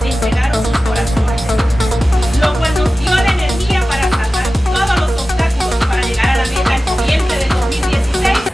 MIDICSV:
0, 0, Header, 1, 5, 480
1, 0, Start_track
1, 0, Tempo, 422535
1, 366, Time_signature, 4, 2, 24, 8
1, 9642, End_track
2, 0, Start_track
2, 0, Title_t, "Synth arpeggio sound"
2, 0, Program_c, 0, 84
2, 12, Note_on_c, 0, 58, 78
2, 81, Note_off_c, 0, 58, 0
2, 252, Note_on_c, 0, 57, 106
2, 322, Note_off_c, 0, 57, 0
2, 365, Note_on_c, 0, 58, 82
2, 443, Note_off_c, 0, 58, 0
2, 605, Note_on_c, 0, 57, 106
2, 683, Note_off_c, 0, 57, 0
2, 732, Note_on_c, 0, 58, 76
2, 802, Note_off_c, 0, 58, 0
2, 973, Note_on_c, 0, 57, 106
2, 1042, Note_off_c, 0, 57, 0
2, 1086, Note_on_c, 0, 58, 77
2, 1164, Note_off_c, 0, 58, 0
2, 1325, Note_on_c, 0, 57, 103
2, 1403, Note_off_c, 0, 57, 0
2, 1453, Note_on_c, 0, 58, 76
2, 1522, Note_off_c, 0, 58, 0
2, 1692, Note_on_c, 0, 57, 105
2, 1762, Note_off_c, 0, 57, 0
2, 1805, Note_on_c, 0, 58, 86
2, 1883, Note_off_c, 0, 58, 0
2, 2045, Note_on_c, 0, 57, 106
2, 2123, Note_off_c, 0, 57, 0
2, 2172, Note_on_c, 0, 58, 76
2, 2242, Note_off_c, 0, 58, 0
2, 2412, Note_on_c, 0, 66, 74
2, 2459, Note_off_c, 0, 66, 0
2, 2526, Note_on_c, 0, 58, 79
2, 2603, Note_off_c, 0, 58, 0
2, 2765, Note_on_c, 0, 66, 83
2, 2817, Note_off_c, 0, 66, 0
2, 2892, Note_on_c, 0, 58, 80
2, 2962, Note_off_c, 0, 58, 0
2, 3132, Note_on_c, 0, 66, 78
2, 3178, Note_off_c, 0, 66, 0
2, 3245, Note_on_c, 0, 58, 84
2, 3323, Note_off_c, 0, 58, 0
2, 3485, Note_on_c, 0, 66, 79
2, 3537, Note_off_c, 0, 66, 0
2, 3612, Note_on_c, 0, 58, 80
2, 3681, Note_off_c, 0, 58, 0
2, 3851, Note_on_c, 0, 66, 77
2, 3898, Note_off_c, 0, 66, 0
2, 3965, Note_on_c, 0, 58, 80
2, 4043, Note_off_c, 0, 58, 0
2, 4205, Note_on_c, 0, 66, 83
2, 4257, Note_off_c, 0, 66, 0
2, 4332, Note_on_c, 0, 58, 76
2, 4402, Note_off_c, 0, 58, 0
2, 4572, Note_on_c, 0, 66, 80
2, 4619, Note_off_c, 0, 66, 0
2, 4685, Note_on_c, 0, 58, 84
2, 4763, Note_off_c, 0, 58, 0
2, 4925, Note_on_c, 0, 66, 76
2, 4977, Note_off_c, 0, 66, 0
2, 5052, Note_on_c, 0, 58, 78
2, 5121, Note_off_c, 0, 58, 0
2, 5292, Note_on_c, 0, 66, 75
2, 5339, Note_off_c, 0, 66, 0
2, 5405, Note_on_c, 0, 58, 78
2, 5483, Note_off_c, 0, 58, 0
2, 5645, Note_on_c, 0, 66, 84
2, 5697, Note_off_c, 0, 66, 0
2, 5772, Note_on_c, 0, 58, 75
2, 5842, Note_off_c, 0, 58, 0
2, 6012, Note_on_c, 0, 66, 76
2, 6058, Note_off_c, 0, 66, 0
2, 6125, Note_on_c, 0, 58, 83
2, 6203, Note_off_c, 0, 58, 0
2, 6365, Note_on_c, 0, 66, 79
2, 6417, Note_off_c, 0, 66, 0
2, 6492, Note_on_c, 0, 58, 76
2, 6562, Note_off_c, 0, 58, 0
2, 6733, Note_on_c, 0, 66, 78
2, 6779, Note_off_c, 0, 66, 0
2, 6846, Note_on_c, 0, 58, 77
2, 6923, Note_off_c, 0, 58, 0
2, 7085, Note_on_c, 0, 66, 86
2, 7137, Note_off_c, 0, 66, 0
2, 7212, Note_on_c, 0, 58, 79
2, 7282, Note_off_c, 0, 58, 0
2, 7452, Note_on_c, 0, 66, 80
2, 7499, Note_off_c, 0, 66, 0
2, 7566, Note_on_c, 0, 58, 83
2, 7643, Note_off_c, 0, 58, 0
2, 7806, Note_on_c, 0, 66, 78
2, 7857, Note_off_c, 0, 66, 0
2, 7933, Note_on_c, 0, 58, 79
2, 8002, Note_off_c, 0, 58, 0
2, 8172, Note_on_c, 0, 66, 78
2, 8219, Note_off_c, 0, 66, 0
2, 8286, Note_on_c, 0, 58, 78
2, 8363, Note_off_c, 0, 58, 0
2, 8526, Note_on_c, 0, 66, 83
2, 8578, Note_off_c, 0, 66, 0
2, 8652, Note_on_c, 0, 58, 80
2, 8722, Note_off_c, 0, 58, 0
2, 8893, Note_on_c, 0, 66, 76
2, 8939, Note_off_c, 0, 66, 0
2, 9006, Note_on_c, 0, 58, 83
2, 9084, Note_off_c, 0, 58, 0
2, 9246, Note_on_c, 0, 66, 79
2, 9297, Note_off_c, 0, 66, 0
2, 9372, Note_on_c, 0, 58, 77
2, 9442, Note_off_c, 0, 58, 0
2, 9642, End_track
3, 0, Start_track
3, 0, Title_t, "Synth drone"
3, 0, Program_c, 1, 95
3, 0, Note_on_c, 1, 46, 82
3, 9642, Note_off_c, 1, 46, 0
3, 9642, End_track
4, 0, Start_track
4, 0, Title_t, "Sub bass"
4, 0, Program_c, 2, 38
4, 126, Note_on_c, 2, 34, 97
4, 246, Note_off_c, 2, 34, 0
4, 253, Note_on_c, 2, 34, 84
4, 364, Note_off_c, 2, 34, 0
4, 606, Note_on_c, 2, 34, 101
4, 726, Note_off_c, 2, 34, 0
4, 733, Note_on_c, 2, 34, 82
4, 844, Note_off_c, 2, 34, 0
4, 1086, Note_on_c, 2, 34, 102
4, 1206, Note_off_c, 2, 34, 0
4, 1213, Note_on_c, 2, 34, 85
4, 1323, Note_off_c, 2, 34, 0
4, 1565, Note_on_c, 2, 34, 97
4, 1686, Note_off_c, 2, 34, 0
4, 1693, Note_on_c, 2, 34, 82
4, 1803, Note_off_c, 2, 34, 0
4, 2045, Note_on_c, 2, 34, 100
4, 2165, Note_off_c, 2, 34, 0
4, 2172, Note_on_c, 2, 34, 85
4, 2283, Note_off_c, 2, 34, 0
4, 2525, Note_on_c, 2, 34, 103
4, 2645, Note_off_c, 2, 34, 0
4, 2652, Note_on_c, 2, 34, 82
4, 2763, Note_off_c, 2, 34, 0
4, 3005, Note_on_c, 2, 34, 101
4, 3125, Note_off_c, 2, 34, 0
4, 3132, Note_on_c, 2, 34, 86
4, 3243, Note_off_c, 2, 34, 0
4, 3485, Note_on_c, 2, 34, 97
4, 3605, Note_off_c, 2, 34, 0
4, 3612, Note_on_c, 2, 34, 84
4, 3723, Note_off_c, 2, 34, 0
4, 3965, Note_on_c, 2, 34, 100
4, 4085, Note_off_c, 2, 34, 0
4, 4092, Note_on_c, 2, 34, 81
4, 4203, Note_off_c, 2, 34, 0
4, 4445, Note_on_c, 2, 34, 100
4, 4565, Note_off_c, 2, 34, 0
4, 4572, Note_on_c, 2, 34, 82
4, 4683, Note_off_c, 2, 34, 0
4, 4926, Note_on_c, 2, 34, 99
4, 5045, Note_off_c, 2, 34, 0
4, 5052, Note_on_c, 2, 34, 82
4, 5163, Note_off_c, 2, 34, 0
4, 5405, Note_on_c, 2, 34, 96
4, 5525, Note_off_c, 2, 34, 0
4, 5532, Note_on_c, 2, 34, 82
4, 5643, Note_off_c, 2, 34, 0
4, 5885, Note_on_c, 2, 34, 99
4, 6005, Note_off_c, 2, 34, 0
4, 6012, Note_on_c, 2, 34, 83
4, 6123, Note_off_c, 2, 34, 0
4, 6365, Note_on_c, 2, 34, 102
4, 6485, Note_off_c, 2, 34, 0
4, 6492, Note_on_c, 2, 34, 85
4, 6603, Note_off_c, 2, 34, 0
4, 6845, Note_on_c, 2, 34, 105
4, 6965, Note_off_c, 2, 34, 0
4, 6972, Note_on_c, 2, 34, 84
4, 7083, Note_off_c, 2, 34, 0
4, 7325, Note_on_c, 2, 34, 96
4, 7445, Note_off_c, 2, 34, 0
4, 7452, Note_on_c, 2, 34, 80
4, 7563, Note_off_c, 2, 34, 0
4, 7805, Note_on_c, 2, 34, 100
4, 7925, Note_off_c, 2, 34, 0
4, 7932, Note_on_c, 2, 34, 85
4, 8043, Note_off_c, 2, 34, 0
4, 8285, Note_on_c, 2, 34, 104
4, 8405, Note_off_c, 2, 34, 0
4, 8412, Note_on_c, 2, 34, 80
4, 8523, Note_off_c, 2, 34, 0
4, 8765, Note_on_c, 2, 34, 107
4, 8885, Note_off_c, 2, 34, 0
4, 8892, Note_on_c, 2, 34, 85
4, 9003, Note_off_c, 2, 34, 0
4, 9245, Note_on_c, 2, 34, 96
4, 9366, Note_off_c, 2, 34, 0
4, 9372, Note_on_c, 2, 34, 81
4, 9483, Note_off_c, 2, 34, 0
4, 9642, End_track
5, 0, Start_track
5, 0, Title_t, "Drums"
5, 12, Note_on_c, 9, 42, 69
5, 126, Note_off_c, 9, 42, 0
5, 126, Note_on_c, 9, 46, 111
5, 126, Note_on_c, 9, 54, 73
5, 239, Note_off_c, 9, 46, 0
5, 239, Note_off_c, 9, 54, 0
5, 253, Note_on_c, 9, 42, 70
5, 253, Note_on_c, 9, 54, 33
5, 366, Note_off_c, 9, 42, 0
5, 366, Note_off_c, 9, 54, 0
5, 366, Note_on_c, 9, 36, 127
5, 366, Note_on_c, 9, 42, 64
5, 366, Note_on_c, 9, 54, 44
5, 479, Note_off_c, 9, 36, 0
5, 479, Note_off_c, 9, 42, 0
5, 479, Note_off_c, 9, 54, 0
5, 492, Note_on_c, 9, 42, 67
5, 606, Note_off_c, 9, 42, 0
5, 606, Note_on_c, 9, 46, 109
5, 606, Note_on_c, 9, 54, 77
5, 719, Note_off_c, 9, 46, 0
5, 719, Note_off_c, 9, 54, 0
5, 733, Note_on_c, 9, 42, 69
5, 733, Note_on_c, 9, 54, 33
5, 846, Note_off_c, 9, 42, 0
5, 846, Note_off_c, 9, 54, 0
5, 846, Note_on_c, 9, 36, 123
5, 846, Note_on_c, 9, 39, 114
5, 846, Note_on_c, 9, 42, 66
5, 846, Note_on_c, 9, 54, 44
5, 959, Note_off_c, 9, 36, 0
5, 959, Note_off_c, 9, 39, 0
5, 959, Note_off_c, 9, 42, 0
5, 959, Note_off_c, 9, 54, 0
5, 973, Note_on_c, 9, 42, 67
5, 973, Note_on_c, 9, 54, 32
5, 1086, Note_off_c, 9, 42, 0
5, 1086, Note_off_c, 9, 54, 0
5, 1086, Note_on_c, 9, 46, 112
5, 1086, Note_on_c, 9, 54, 78
5, 1199, Note_off_c, 9, 46, 0
5, 1199, Note_off_c, 9, 54, 0
5, 1213, Note_on_c, 9, 42, 66
5, 1213, Note_on_c, 9, 54, 33
5, 1326, Note_off_c, 9, 42, 0
5, 1326, Note_off_c, 9, 54, 0
5, 1326, Note_on_c, 9, 36, 124
5, 1326, Note_on_c, 9, 42, 65
5, 1326, Note_on_c, 9, 54, 44
5, 1439, Note_off_c, 9, 36, 0
5, 1440, Note_off_c, 9, 42, 0
5, 1440, Note_off_c, 9, 54, 0
5, 1453, Note_on_c, 9, 42, 67
5, 1566, Note_on_c, 9, 46, 106
5, 1566, Note_on_c, 9, 54, 75
5, 1567, Note_off_c, 9, 42, 0
5, 1680, Note_off_c, 9, 46, 0
5, 1680, Note_off_c, 9, 54, 0
5, 1693, Note_on_c, 9, 42, 65
5, 1693, Note_on_c, 9, 54, 32
5, 1806, Note_off_c, 9, 42, 0
5, 1806, Note_off_c, 9, 54, 0
5, 1806, Note_on_c, 9, 36, 126
5, 1806, Note_on_c, 9, 39, 119
5, 1806, Note_on_c, 9, 42, 69
5, 1806, Note_on_c, 9, 54, 45
5, 1919, Note_off_c, 9, 36, 0
5, 1920, Note_off_c, 9, 39, 0
5, 1920, Note_off_c, 9, 42, 0
5, 1920, Note_off_c, 9, 54, 0
5, 1933, Note_on_c, 9, 42, 67
5, 1933, Note_on_c, 9, 54, 30
5, 2046, Note_off_c, 9, 42, 0
5, 2046, Note_off_c, 9, 54, 0
5, 2046, Note_on_c, 9, 46, 110
5, 2046, Note_on_c, 9, 54, 75
5, 2160, Note_off_c, 9, 46, 0
5, 2160, Note_off_c, 9, 54, 0
5, 2173, Note_on_c, 9, 42, 68
5, 2173, Note_on_c, 9, 54, 34
5, 2286, Note_off_c, 9, 42, 0
5, 2286, Note_off_c, 9, 54, 0
5, 2286, Note_on_c, 9, 36, 123
5, 2286, Note_on_c, 9, 42, 64
5, 2286, Note_on_c, 9, 51, 70
5, 2286, Note_on_c, 9, 54, 45
5, 2399, Note_off_c, 9, 36, 0
5, 2400, Note_off_c, 9, 42, 0
5, 2400, Note_off_c, 9, 51, 0
5, 2400, Note_off_c, 9, 54, 0
5, 2413, Note_on_c, 9, 42, 67
5, 2526, Note_off_c, 9, 42, 0
5, 2526, Note_on_c, 9, 46, 110
5, 2526, Note_on_c, 9, 54, 81
5, 2639, Note_off_c, 9, 46, 0
5, 2639, Note_off_c, 9, 54, 0
5, 2653, Note_on_c, 9, 42, 64
5, 2653, Note_on_c, 9, 54, 34
5, 2766, Note_off_c, 9, 42, 0
5, 2766, Note_off_c, 9, 54, 0
5, 2766, Note_on_c, 9, 36, 120
5, 2766, Note_on_c, 9, 39, 114
5, 2766, Note_on_c, 9, 42, 64
5, 2766, Note_on_c, 9, 51, 69
5, 2766, Note_on_c, 9, 54, 44
5, 2879, Note_off_c, 9, 36, 0
5, 2880, Note_off_c, 9, 39, 0
5, 2880, Note_off_c, 9, 42, 0
5, 2880, Note_off_c, 9, 51, 0
5, 2880, Note_off_c, 9, 54, 0
5, 2893, Note_on_c, 9, 42, 65
5, 2893, Note_on_c, 9, 54, 33
5, 3006, Note_off_c, 9, 54, 0
5, 3006, Note_on_c, 9, 46, 110
5, 3006, Note_on_c, 9, 54, 78
5, 3007, Note_off_c, 9, 42, 0
5, 3120, Note_off_c, 9, 46, 0
5, 3120, Note_off_c, 9, 54, 0
5, 3133, Note_on_c, 9, 42, 64
5, 3133, Note_on_c, 9, 54, 33
5, 3246, Note_off_c, 9, 42, 0
5, 3246, Note_off_c, 9, 54, 0
5, 3246, Note_on_c, 9, 36, 122
5, 3246, Note_on_c, 9, 42, 67
5, 3246, Note_on_c, 9, 51, 69
5, 3246, Note_on_c, 9, 54, 46
5, 3359, Note_off_c, 9, 36, 0
5, 3360, Note_off_c, 9, 42, 0
5, 3360, Note_off_c, 9, 51, 0
5, 3360, Note_off_c, 9, 54, 0
5, 3373, Note_on_c, 9, 42, 64
5, 3486, Note_off_c, 9, 42, 0
5, 3486, Note_on_c, 9, 46, 105
5, 3486, Note_on_c, 9, 54, 77
5, 3600, Note_off_c, 9, 46, 0
5, 3600, Note_off_c, 9, 54, 0
5, 3612, Note_on_c, 9, 42, 64
5, 3612, Note_on_c, 9, 54, 34
5, 3726, Note_off_c, 9, 42, 0
5, 3726, Note_off_c, 9, 54, 0
5, 3726, Note_on_c, 9, 36, 117
5, 3726, Note_on_c, 9, 39, 121
5, 3726, Note_on_c, 9, 42, 67
5, 3726, Note_on_c, 9, 51, 71
5, 3726, Note_on_c, 9, 54, 48
5, 3839, Note_off_c, 9, 36, 0
5, 3839, Note_off_c, 9, 39, 0
5, 3839, Note_off_c, 9, 42, 0
5, 3839, Note_off_c, 9, 51, 0
5, 3839, Note_off_c, 9, 54, 0
5, 3853, Note_on_c, 9, 42, 65
5, 3966, Note_off_c, 9, 42, 0
5, 3966, Note_on_c, 9, 46, 109
5, 3966, Note_on_c, 9, 54, 77
5, 4079, Note_off_c, 9, 46, 0
5, 4079, Note_off_c, 9, 54, 0
5, 4092, Note_on_c, 9, 42, 67
5, 4092, Note_on_c, 9, 54, 34
5, 4206, Note_off_c, 9, 42, 0
5, 4206, Note_off_c, 9, 54, 0
5, 4206, Note_on_c, 9, 36, 119
5, 4206, Note_on_c, 9, 42, 66
5, 4206, Note_on_c, 9, 51, 71
5, 4206, Note_on_c, 9, 54, 45
5, 4319, Note_off_c, 9, 36, 0
5, 4320, Note_off_c, 9, 42, 0
5, 4320, Note_off_c, 9, 51, 0
5, 4320, Note_off_c, 9, 54, 0
5, 4333, Note_on_c, 9, 42, 64
5, 4446, Note_off_c, 9, 42, 0
5, 4446, Note_on_c, 9, 46, 102
5, 4446, Note_on_c, 9, 54, 81
5, 4559, Note_off_c, 9, 46, 0
5, 4559, Note_off_c, 9, 54, 0
5, 4573, Note_on_c, 9, 42, 65
5, 4573, Note_on_c, 9, 54, 34
5, 4686, Note_off_c, 9, 42, 0
5, 4686, Note_off_c, 9, 54, 0
5, 4686, Note_on_c, 9, 36, 117
5, 4686, Note_on_c, 9, 39, 121
5, 4686, Note_on_c, 9, 42, 64
5, 4686, Note_on_c, 9, 51, 69
5, 4686, Note_on_c, 9, 54, 46
5, 4799, Note_off_c, 9, 36, 0
5, 4799, Note_off_c, 9, 39, 0
5, 4799, Note_off_c, 9, 42, 0
5, 4799, Note_off_c, 9, 51, 0
5, 4799, Note_off_c, 9, 54, 0
5, 4813, Note_on_c, 9, 42, 65
5, 4813, Note_on_c, 9, 54, 32
5, 4925, Note_off_c, 9, 54, 0
5, 4925, Note_on_c, 9, 46, 103
5, 4925, Note_on_c, 9, 54, 80
5, 4926, Note_off_c, 9, 42, 0
5, 5039, Note_off_c, 9, 46, 0
5, 5039, Note_off_c, 9, 54, 0
5, 5052, Note_on_c, 9, 42, 65
5, 5052, Note_on_c, 9, 54, 33
5, 5166, Note_off_c, 9, 42, 0
5, 5166, Note_off_c, 9, 54, 0
5, 5166, Note_on_c, 9, 36, 114
5, 5166, Note_on_c, 9, 42, 64
5, 5166, Note_on_c, 9, 51, 70
5, 5166, Note_on_c, 9, 54, 45
5, 5279, Note_off_c, 9, 42, 0
5, 5279, Note_off_c, 9, 51, 0
5, 5279, Note_off_c, 9, 54, 0
5, 5280, Note_off_c, 9, 36, 0
5, 5292, Note_on_c, 9, 42, 62
5, 5405, Note_on_c, 9, 46, 100
5, 5405, Note_on_c, 9, 54, 79
5, 5406, Note_off_c, 9, 42, 0
5, 5518, Note_off_c, 9, 46, 0
5, 5518, Note_off_c, 9, 54, 0
5, 5532, Note_on_c, 9, 42, 65
5, 5532, Note_on_c, 9, 54, 35
5, 5645, Note_off_c, 9, 42, 0
5, 5645, Note_off_c, 9, 54, 0
5, 5645, Note_on_c, 9, 39, 121
5, 5645, Note_on_c, 9, 42, 64
5, 5645, Note_on_c, 9, 51, 73
5, 5645, Note_on_c, 9, 54, 45
5, 5646, Note_on_c, 9, 36, 113
5, 5758, Note_off_c, 9, 39, 0
5, 5758, Note_off_c, 9, 42, 0
5, 5758, Note_off_c, 9, 51, 0
5, 5758, Note_off_c, 9, 54, 0
5, 5760, Note_off_c, 9, 36, 0
5, 5772, Note_on_c, 9, 42, 65
5, 5885, Note_off_c, 9, 42, 0
5, 5885, Note_on_c, 9, 46, 104
5, 5885, Note_on_c, 9, 54, 78
5, 5999, Note_off_c, 9, 46, 0
5, 5999, Note_off_c, 9, 54, 0
5, 6012, Note_on_c, 9, 42, 67
5, 6012, Note_on_c, 9, 54, 36
5, 6125, Note_off_c, 9, 42, 0
5, 6125, Note_off_c, 9, 54, 0
5, 6125, Note_on_c, 9, 42, 68
5, 6125, Note_on_c, 9, 51, 73
5, 6125, Note_on_c, 9, 54, 44
5, 6126, Note_on_c, 9, 36, 118
5, 6239, Note_off_c, 9, 42, 0
5, 6239, Note_off_c, 9, 51, 0
5, 6239, Note_off_c, 9, 54, 0
5, 6240, Note_off_c, 9, 36, 0
5, 6252, Note_on_c, 9, 42, 65
5, 6365, Note_on_c, 9, 46, 105
5, 6365, Note_on_c, 9, 54, 77
5, 6366, Note_off_c, 9, 42, 0
5, 6478, Note_off_c, 9, 46, 0
5, 6478, Note_off_c, 9, 54, 0
5, 6492, Note_on_c, 9, 42, 65
5, 6492, Note_on_c, 9, 54, 34
5, 6606, Note_off_c, 9, 42, 0
5, 6606, Note_off_c, 9, 54, 0
5, 6606, Note_on_c, 9, 36, 116
5, 6606, Note_on_c, 9, 39, 122
5, 6606, Note_on_c, 9, 42, 64
5, 6606, Note_on_c, 9, 51, 71
5, 6606, Note_on_c, 9, 54, 44
5, 6719, Note_off_c, 9, 39, 0
5, 6719, Note_off_c, 9, 42, 0
5, 6719, Note_off_c, 9, 51, 0
5, 6719, Note_off_c, 9, 54, 0
5, 6720, Note_off_c, 9, 36, 0
5, 6732, Note_on_c, 9, 42, 67
5, 6732, Note_on_c, 9, 54, 31
5, 6846, Note_off_c, 9, 42, 0
5, 6846, Note_off_c, 9, 54, 0
5, 6846, Note_on_c, 9, 46, 102
5, 6846, Note_on_c, 9, 54, 77
5, 6959, Note_off_c, 9, 46, 0
5, 6959, Note_off_c, 9, 54, 0
5, 6973, Note_on_c, 9, 42, 64
5, 6973, Note_on_c, 9, 54, 33
5, 7085, Note_off_c, 9, 42, 0
5, 7085, Note_off_c, 9, 54, 0
5, 7085, Note_on_c, 9, 42, 67
5, 7085, Note_on_c, 9, 51, 73
5, 7085, Note_on_c, 9, 54, 46
5, 7086, Note_on_c, 9, 36, 112
5, 7199, Note_off_c, 9, 42, 0
5, 7199, Note_off_c, 9, 51, 0
5, 7199, Note_off_c, 9, 54, 0
5, 7200, Note_off_c, 9, 36, 0
5, 7212, Note_on_c, 9, 42, 65
5, 7326, Note_off_c, 9, 42, 0
5, 7326, Note_on_c, 9, 46, 100
5, 7326, Note_on_c, 9, 54, 76
5, 7439, Note_off_c, 9, 46, 0
5, 7439, Note_off_c, 9, 54, 0
5, 7453, Note_on_c, 9, 42, 65
5, 7453, Note_on_c, 9, 54, 33
5, 7566, Note_off_c, 9, 42, 0
5, 7566, Note_off_c, 9, 54, 0
5, 7566, Note_on_c, 9, 36, 113
5, 7566, Note_on_c, 9, 39, 127
5, 7566, Note_on_c, 9, 42, 69
5, 7566, Note_on_c, 9, 51, 74
5, 7566, Note_on_c, 9, 54, 45
5, 7680, Note_off_c, 9, 36, 0
5, 7680, Note_off_c, 9, 39, 0
5, 7680, Note_off_c, 9, 42, 0
5, 7680, Note_off_c, 9, 51, 0
5, 7680, Note_off_c, 9, 54, 0
5, 7692, Note_on_c, 9, 42, 66
5, 7806, Note_off_c, 9, 42, 0
5, 7806, Note_on_c, 9, 46, 102
5, 7806, Note_on_c, 9, 54, 77
5, 7920, Note_off_c, 9, 46, 0
5, 7920, Note_off_c, 9, 54, 0
5, 7933, Note_on_c, 9, 42, 70
5, 7933, Note_on_c, 9, 54, 34
5, 8046, Note_off_c, 9, 42, 0
5, 8046, Note_off_c, 9, 54, 0
5, 8046, Note_on_c, 9, 36, 120
5, 8046, Note_on_c, 9, 42, 70
5, 8046, Note_on_c, 9, 51, 70
5, 8046, Note_on_c, 9, 54, 42
5, 8160, Note_off_c, 9, 36, 0
5, 8160, Note_off_c, 9, 42, 0
5, 8160, Note_off_c, 9, 51, 0
5, 8160, Note_off_c, 9, 54, 0
5, 8173, Note_on_c, 9, 42, 70
5, 8173, Note_on_c, 9, 54, 30
5, 8286, Note_off_c, 9, 42, 0
5, 8286, Note_off_c, 9, 54, 0
5, 8286, Note_on_c, 9, 46, 105
5, 8286, Note_on_c, 9, 54, 76
5, 8400, Note_off_c, 9, 46, 0
5, 8400, Note_off_c, 9, 54, 0
5, 8413, Note_on_c, 9, 42, 71
5, 8413, Note_on_c, 9, 54, 33
5, 8526, Note_off_c, 9, 42, 0
5, 8526, Note_off_c, 9, 54, 0
5, 8526, Note_on_c, 9, 36, 114
5, 8526, Note_on_c, 9, 39, 127
5, 8526, Note_on_c, 9, 42, 69
5, 8526, Note_on_c, 9, 51, 71
5, 8526, Note_on_c, 9, 54, 42
5, 8640, Note_off_c, 9, 36, 0
5, 8640, Note_off_c, 9, 39, 0
5, 8640, Note_off_c, 9, 42, 0
5, 8640, Note_off_c, 9, 51, 0
5, 8640, Note_off_c, 9, 54, 0
5, 8653, Note_on_c, 9, 42, 72
5, 8653, Note_on_c, 9, 54, 31
5, 8766, Note_off_c, 9, 54, 0
5, 8766, Note_on_c, 9, 46, 102
5, 8766, Note_on_c, 9, 54, 77
5, 8767, Note_off_c, 9, 42, 0
5, 8880, Note_off_c, 9, 46, 0
5, 8880, Note_off_c, 9, 54, 0
5, 8893, Note_on_c, 9, 42, 68
5, 8893, Note_on_c, 9, 54, 32
5, 9006, Note_off_c, 9, 42, 0
5, 9006, Note_off_c, 9, 54, 0
5, 9006, Note_on_c, 9, 36, 117
5, 9006, Note_on_c, 9, 42, 71
5, 9006, Note_on_c, 9, 51, 74
5, 9006, Note_on_c, 9, 54, 43
5, 9120, Note_off_c, 9, 36, 0
5, 9120, Note_off_c, 9, 42, 0
5, 9120, Note_off_c, 9, 51, 0
5, 9120, Note_off_c, 9, 54, 0
5, 9133, Note_on_c, 9, 42, 69
5, 9246, Note_off_c, 9, 42, 0
5, 9246, Note_on_c, 9, 46, 102
5, 9246, Note_on_c, 9, 54, 74
5, 9360, Note_off_c, 9, 46, 0
5, 9360, Note_off_c, 9, 54, 0
5, 9373, Note_on_c, 9, 42, 67
5, 9373, Note_on_c, 9, 54, 32
5, 9486, Note_off_c, 9, 42, 0
5, 9486, Note_off_c, 9, 54, 0
5, 9486, Note_on_c, 9, 38, 65
5, 9486, Note_on_c, 9, 39, 127
5, 9486, Note_on_c, 9, 42, 68
5, 9486, Note_on_c, 9, 51, 72
5, 9486, Note_on_c, 9, 54, 44
5, 9600, Note_off_c, 9, 38, 0
5, 9600, Note_off_c, 9, 39, 0
5, 9600, Note_off_c, 9, 42, 0
5, 9600, Note_off_c, 9, 51, 0
5, 9600, Note_off_c, 9, 54, 0
5, 9642, End_track
0, 0, End_of_file